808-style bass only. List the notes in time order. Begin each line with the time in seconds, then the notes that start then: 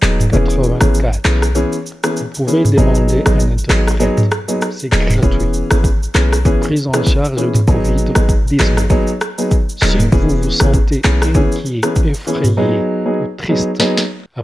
0.02 D#1
0.33 E1
0.81 G#1
1.25 B1
2.78 G#1
3.26 G#1
3.70 G#1
4.92 D#1
5.23 E1
5.71 G#1
6.15 B1
7.68 G#1
8.16 G#1
8.59 G#1
9.82 D#1
10.12 E1
10.61 G#1
11.04 B1